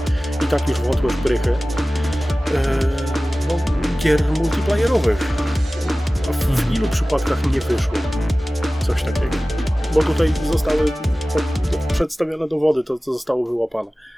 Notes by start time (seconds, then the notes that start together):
Already playing: D4 A4
0.06 D2 A5, kick, closed hi-hat, ride, shaker
0.16 snare
0.24 closed hi-hat, ride
0.33 shaker
0.41 snare, closed hi-hat, ride, shaker
0.50 shaker
0.58 closed hi-hat, ride
0.67 snare, shaker
0.75 closed hi-hat, ride, shaker
0.84 ride, shaker
0.92 F1 D4 A4 D5, kick, snare, closed hi-hat, ride
1.10 snare, closed hi-hat, ride, shaker
1.18 snare
1.26 A1, snare, closed hi-hat, ride, shaker
1.35 shaker
1.44 kick, closed hi-hat, ride, shaker
1.53 snare
1.61 closed hi-hat, ride
1.70 snare, shaker
1.78 D2, snare, closed hi-hat, ride, shaker
1.87 snare, shaker
1.95 snare, closed hi-hat, ride
2.04 snare, ride, shaker
2.12 D2, snare, closed hi-hat, ride, shaker
2.21 snare, ride, shaker
2.30 D4 A4 D5, kick, closed hi-hat, ride
2.46 snare, closed hi-hat, ride, shaker
2.55 kick, snare
2.64 A1, closed hi-hat, ride, shaker
2.73 shaker
2.81 D2, kick, closed hi-hat, ride, shaker
2.90 snare
2.98 closed hi-hat, ride
3.07 shaker
3.15 snare, closed hi-hat, ride, shaker
3.24 shaker
3.32 snare, closed hi-hat, ride
3.41 snare, shaker
3.50 snare, closed hi-hat, ride, shaker
3.58 ride, shaker
3.67 F1 D4 A4 D5, kick, snare, closed hi-hat, ride
3.84 snare, closed hi-hat, ride, shaker
3.93 snare
4.01 A1, snare, closed hi-hat, ride, shaker
4.10 shaker
4.18 kick, closed hi-hat, ride, shaker
4.26 snare
4.35 closed hi-hat, ride
4.44 snare, shaker
4.53 D2, snare, closed hi-hat, ride, shaker
4.61 snare, shaker
4.69 snare, closed hi-hat, open hi-hat
4.78 snare, shaker
4.87 D2, snare, closed hi-hat, ride, shaker
4.95 snare, ride, shaker
5.04 kick, closed hi-hat, ride
5.12 snare
5.21 snare, closed hi-hat, ride, shaker
5.30 D4 A4 D5, kick, snare
5.38 D2 D4 A4 D5, snare, closed hi-hat, ride, shaker
5.47 snare, shaker
5.55 D2 D4 A4 E5, kick, closed hi-hat, ride, crash, shaker
5.64 snare
5.72 closed hi-hat, ride
5.81 shaker
5.89 snare, closed hi-hat, ride, shaker
5.98 shaker
6.07 kick, closed hi-hat, ride
6.15 kick, snare, shaker
6.24 closed hi-hat, ride, shaker
6.33 ride, shaker
6.41 F1 D4 A4 D5, kick, snare, closed hi-hat, ride
6.58 snare, closed hi-hat, ride, shaker
6.67 snare
6.74 A1, snare, closed hi-hat, ride, shaker
6.84 snare, shaker
6.92 kick, closed hi-hat, ride, shaker
7.01 snare
7.10 closed hi-hat, ride
7.18 snare, shaker
7.27 D2, snare, closed hi-hat, ride, shaker
7.35 snare, shaker
7.44 kick, snare, closed hi-hat, ride
7.53 snare, ride, shaker
7.61 D2, snare, closed hi-hat, ride, shaker
7.70 snare, ride, shaker
7.78 kick, closed hi-hat, ride
7.95 snare, closed hi-hat, ride, shaker
8.04 D4 A4 D5, kick, snare
8.12 A1 D4 A4 D5, closed hi-hat, ride, shaker
8.21 shaker
8.30 D2 G5, kick, closed hi-hat, ride, shaker
8.38 snare
8.47 closed hi-hat, ride
8.55 shaker
8.64 snare, closed hi-hat, ride, shaker
8.73 shaker
8.81 kick, closed hi-hat, ride
8.90 kick, snare, shaker
8.98 closed hi-hat, ride, shaker
9.07 ride, shaker
9.15 F1 D4 A4 D5, kick, snare, closed hi-hat, ride
9.33 snare, closed hi-hat, ride, shaker
9.41 snare
9.50 A1, snare, closed hi-hat, ride, shaker
9.58 snare, shaker
9.67 kick, closed hi-hat, ride, shaker
9.76 snare
9.84 snare, closed hi-hat, ride
9.92 snare, shaker
10.01 D2, snare, closed hi-hat, ride, shaker
10.10 snare, shaker
10.18 kick, snare, closed hi-hat, open hi-hat
10.26 kick, snare, shaker
10.35 F1, closed hi-hat, ride, shaker
10.44 shaker
10.53 kick, closed hi-hat, ride
10.70 snare, closed hi-hat, ride, shaker
10.78 D4 A4 D5, kick, snare
10.87 D4 A4 D5, closed hi-hat, ride, shaker
10.96 shaker
11.04 D2 E5, kick, closed hi-hat, ride, shaker
11.13 snare
11.21 closed hi-hat, ride
11.30 shaker
11.38 snare, closed hi-hat, ride, shaker
11.47 shaker
11.55 kick, closed hi-hat, ride
11.64 kick, snare, shaker
11.73 closed hi-hat, ride, shaker
11.81 ride, shaker
11.89 F1 D4 A4 D5, kick, snare, closed hi-hat, ride